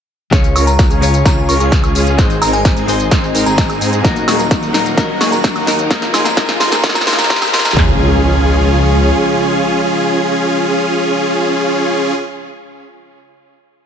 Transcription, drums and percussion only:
0.33 kick, snare, closed hi-hat, tambourine
0.44 closed hi-hat, tambourine
0.56 open hi-hat, tambourine, high woodblock
0.67 closed hi-hat, tambourine
0.79 kick, snare, closed hi-hat, tambourine
0.91 closed hi-hat, tambourine
1.02 open hi-hat, tambourine
1.14 closed hi-hat, tambourine
1.26 kick, snare, closed hi-hat, tambourine
1.49 open hi-hat, tambourine
1.60 closed hi-hat, tambourine
1.72 kick, snare, closed hi-hat, tambourine
1.84 closed hi-hat, tambourine, high woodblock
1.95 open hi-hat, tambourine
2.07 closed hi-hat, tambourine
2.18 kick, snare, closed hi-hat, tambourine
2.30 closed hi-hat, tambourine
2.42 open hi-hat, tambourine, high woodblock
2.53 closed hi-hat, tambourine
2.65 kick, snare, closed hi-hat, tambourine
2.77 closed hi-hat, tambourine
2.88 open hi-hat, tambourine
3.00 closed hi-hat, tambourine
3.11 kick, snare, closed hi-hat, tambourine
3.24 tambourine
3.35 open hi-hat, tambourine
3.46 closed hi-hat, tambourine
3.58 kick, snare, closed hi-hat, tambourine
3.70 closed hi-hat, tambourine, high woodblock
3.81 open hi-hat, tambourine
3.93 closed hi-hat, tambourine
4.05 kick, snare, closed hi-hat, tambourine
4.16 closed hi-hat, tambourine
4.28 snare, open hi-hat, tambourine, high woodblock
4.39 closed hi-hat, tambourine
4.51 kick, snare, closed hi-hat, tambourine
4.63 closed hi-hat, tambourine
4.74 snare, open hi-hat, tambourine
4.86 closed hi-hat, tambourine
4.98 kick, snare, closed hi-hat, tambourine
5.21 snare, open hi-hat, tambourine
5.32 closed hi-hat, tambourine
5.44 kick, snare, closed hi-hat, tambourine
5.56 closed hi-hat, tambourine, high woodblock
5.67 snare, open hi-hat, tambourine
5.79 closed hi-hat, tambourine
5.91 kick, snare, closed hi-hat, tambourine
6.02 snare, closed hi-hat, tambourine
6.14 snare, open hi-hat, tambourine, high woodblock
6.26 snare, closed hi-hat, tambourine
6.37 kick, snare, closed hi-hat, tambourine
6.49 snare, closed hi-hat, tambourine
6.60 snare, open hi-hat, tambourine
6.72 snare, closed hi-hat, tambourine
6.84 kick, snare, closed hi-hat, tambourine
6.89 snare
6.95 snare, tambourine
7.01 snare
7.07 snare, open hi-hat, tambourine
7.13 snare
7.19 snare, closed hi-hat, tambourine
7.24 snare
7.30 kick, snare, closed hi-hat, tambourine
7.36 snare
7.42 snare, closed hi-hat, tambourine, high woodblock
7.48 snare
7.54 snare, open hi-hat, tambourine
7.59 snare
7.65 snare, closed hi-hat, tambourine
7.71 snare
7.77 kick, clap, floor tom

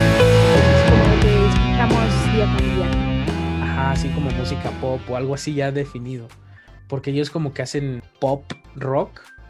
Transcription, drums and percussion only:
0.19 open hi-hat
0.55 snare
0.88 mid tom
1.05 floor tom
1.22 kick, open hi-hat
1.56 kick
1.90 snare, open hi-hat
2.58 kick, open hi-hat
2.93 kick
3.27 snare, open hi-hat
3.95 kick, open hi-hat
4.30 kick
4.64 snare, open hi-hat
5.33 kick, open hi-hat
5.68 kick
6.02 snare, open hi-hat
6.38 snare
6.54 floor tom

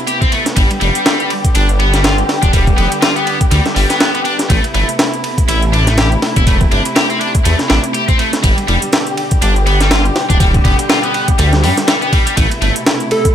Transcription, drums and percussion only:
0.07 closed hi-hat, ride
0.22 kick, closed hi-hat
0.32 ride
0.46 snare, closed hi-hat
0.56 kick, closed hi-hat, ride
0.71 closed hi-hat, ride
0.81 ride
0.95 closed hi-hat
1.06 snare, closed hi-hat, ride
1.20 closed hi-hat
1.30 ride
1.45 kick, closed hi-hat
1.55 closed hi-hat, ride
1.69 closed hi-hat
1.80 ride
1.94 snare, closed hi-hat
2.04 snare, closed hi-hat, ride
2.18 closed hi-hat
2.29 snare, ride
2.43 kick, closed hi-hat
2.53 kick, closed hi-hat, ride
2.67 kick, closed hi-hat
2.78 ride
2.92 closed hi-hat, ride
3.02 snare, closed hi-hat, ride
3.16 closed hi-hat
3.27 ride
3.41 kick, closed hi-hat
3.51 closed hi-hat, ride
3.66 snare, closed hi-hat
3.76 open hi-hat
3.90 snare, closed hi-hat
4.00 snare, closed hi-hat, ride
4.15 closed hi-hat, ride
4.25 ride
4.39 snare, closed hi-hat
4.50 kick, closed hi-hat, ride
4.64 closed hi-hat, ride
4.74 ride
4.89 closed hi-hat
4.99 snare, closed hi-hat, ride
5.14 closed hi-hat
5.24 ride
5.38 kick, closed hi-hat
5.48 closed hi-hat, ride
5.62 closed hi-hat
5.73 ride
5.87 snare, closed hi-hat
5.97 snare, closed hi-hat, ride
6.12 closed hi-hat
6.22 snare, ride
6.36 kick, closed hi-hat
6.47 kick, closed hi-hat, ride
6.61 kick, closed hi-hat
6.72 ride
6.85 closed hi-hat, ride
6.96 snare, closed hi-hat, ride
7.10 closed hi-hat
7.21 ride
7.35 kick, closed hi-hat
7.45 closed hi-hat, ride
7.59 snare, closed hi-hat
7.70 snare, ride
7.84 closed hi-hat
7.94 closed hi-hat, ride
8.08 kick, closed hi-hat
8.19 ride
8.33 snare, closed hi-hat
8.44 kick, closed hi-hat, ride
8.58 closed hi-hat, ride
8.68 ride
8.82 closed hi-hat
8.93 snare, closed hi-hat, ride
9.07 closed hi-hat
9.17 ride
9.31 kick, closed hi-hat
9.42 closed hi-hat, ride
9.56 closed hi-hat
9.67 ride
9.80 snare, closed hi-hat
9.91 snare, closed hi-hat, ride
10.05 closed hi-hat
10.16 snare, ride
10.30 kick, closed hi-hat
10.40 kick, closed hi-hat, ride
10.54 kick, closed hi-hat
10.65 kick, ride
10.79 closed hi-hat, ride
10.90 snare, closed hi-hat, ride
11.03 closed hi-hat
11.14 ride
11.28 kick, closed hi-hat
11.39 closed hi-hat, ride
11.53 snare, closed hi-hat
11.64 open hi-hat
11.77 snare, closed hi-hat
11.88 snare, closed hi-hat, ride
12.02 closed hi-hat
12.13 kick, ride
12.27 closed hi-hat, ride
12.37 kick, closed hi-hat, ride
12.51 closed hi-hat, ride
12.62 ride
12.76 closed hi-hat
12.86 snare, closed hi-hat, ride
13.00 closed hi-hat
13.11 ride
13.25 kick, closed hi-hat

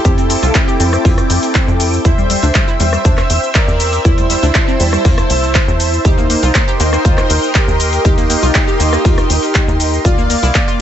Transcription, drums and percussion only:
0.05 kick, cabasa, shaker
0.18 closed hi-hat, cabasa
0.30 open hi-hat, cabasa, shaker
0.43 closed hi-hat, cabasa
0.55 kick, snare, clap, cabasa, shaker
0.69 cabasa
0.80 open hi-hat, cabasa, shaker
0.93 cross-stick, cabasa
1.05 kick, open hi-hat, cabasa
1.18 cross-stick, closed hi-hat, cabasa
1.30 open hi-hat, cabasa, shaker
1.43 closed hi-hat, cabasa
1.55 kick, snare, clap, cabasa, shaker
1.68 cabasa
1.80 snare, open hi-hat, cabasa, shaker
1.93 cabasa
2.05 kick, cabasa, shaker
2.18 cabasa
2.30 open hi-hat, cabasa, shaker
2.43 closed hi-hat, cabasa
2.55 kick, snare, clap, cabasa, shaker
2.68 cabasa
2.80 snare, open hi-hat, cabasa, shaker
2.93 cross-stick, cabasa
3.05 kick, cabasa, shaker
3.17 cross-stick, snare, clap, cabasa
3.30 open hi-hat, cabasa, shaker
3.43 cabasa
3.55 kick, snare, clap, cabasa, shaker
3.68 cabasa
3.80 open hi-hat, cabasa, shaker
3.93 closed hi-hat, cabasa
4.05 kick, cabasa, shaker
4.18 closed hi-hat, cabasa
4.30 open hi-hat, cabasa, shaker
4.43 closed hi-hat, cabasa
4.55 kick, snare, clap, cabasa, shaker
4.68 cabasa
4.80 open hi-hat, cabasa, shaker
4.93 cross-stick, cabasa
5.05 kick, open hi-hat, cabasa
5.18 cross-stick, closed hi-hat, cabasa
5.30 open hi-hat, cabasa, shaker
5.43 cabasa
5.55 kick, snare, clap, cabasa, shaker
5.68 cabasa
5.80 open hi-hat, cabasa, shaker
5.93 cabasa
6.05 kick, cabasa, shaker
6.18 cabasa
6.30 open hi-hat, cabasa, shaker
6.43 closed hi-hat, cabasa
6.55 kick, snare, clap, cabasa, shaker
6.68 cabasa
6.80 snare, open hi-hat, cabasa, shaker
6.93 cross-stick, cabasa
7.05 kick, cabasa, shaker
7.17 cross-stick, snare, clap, cabasa
7.30 open hi-hat, cabasa, shaker
7.43 cabasa
7.55 kick, snare, clap, cabasa, shaker
7.68 cabasa
7.80 open hi-hat, cabasa, shaker
7.93 closed hi-hat, cabasa
8.05 kick, cabasa, shaker
8.18 closed hi-hat, cabasa
8.30 open hi-hat, cabasa, shaker
8.43 closed hi-hat, cabasa
8.55 kick, snare, clap, cabasa, shaker
8.68 cabasa
8.80 open hi-hat, cabasa, shaker
8.93 cross-stick, cabasa
9.05 kick, open hi-hat, cabasa
9.18 cross-stick, closed hi-hat, cabasa
9.30 open hi-hat, cabasa, shaker
9.43 closed hi-hat, cabasa
9.55 kick, snare, clap, cabasa, shaker
9.68 cabasa
9.80 snare, open hi-hat, cabasa, shaker
9.93 cabasa
10.05 kick, cabasa, shaker
10.18 cabasa
10.30 open hi-hat, cabasa, shaker
10.43 closed hi-hat, cabasa
10.55 kick, snare, clap, cabasa, shaker
10.68 cabasa

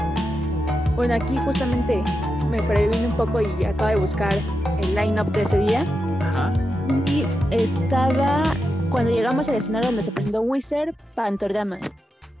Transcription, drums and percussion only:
0.00 closed hi-hat
0.17 snare, closed hi-hat
0.34 closed hi-hat
0.69 cross-stick, closed hi-hat
0.86 kick, closed hi-hat
1.03 closed hi-hat
1.21 cross-stick
1.38 closed hi-hat
1.55 snare, closed hi-hat
1.72 kick, cross-stick, closed hi-hat
2.07 snare, closed hi-hat
2.24 closed hi-hat
2.41 closed hi-hat
2.58 cross-stick
2.76 kick, closed hi-hat, cowbell
2.93 snare, closed hi-hat
3.10 closed hi-hat
3.45 cross-stick, closed hi-hat
3.62 kick, closed hi-hat
3.79 closed hi-hat, cowbell
3.96 cross-stick
4.14 closed hi-hat
4.31 snare, closed hi-hat
4.48 closed hi-hat
4.65 cowbell
4.83 snare, closed hi-hat
5.00 closed hi-hat
5.17 closed hi-hat
5.34 cross-stick
5.52 kick, closed hi-hat
5.69 snare, closed hi-hat
5.86 closed hi-hat
6.21 cross-stick, closed hi-hat
6.38 closed hi-hat
6.55 kick, closed hi-hat
6.90 cross-stick, closed hi-hat
7.07 snare, closed hi-hat
7.24 cross-stick
7.41 kick
7.58 snare
7.76 closed hi-hat
8.10 cross-stick
8.15 cross-stick
8.19 cross-stick
8.23 cross-stick
8.28 closed hi-hat, cowbell
8.45 kick, snare, closed hi-hat
8.62 closed hi-hat
8.97 cross-stick, closed hi-hat
9.14 closed hi-hat
9.31 closed hi-hat, cowbell
9.48 cross-stick
9.65 closed hi-hat
9.83 snare, closed hi-hat
10.00 closed hi-hat

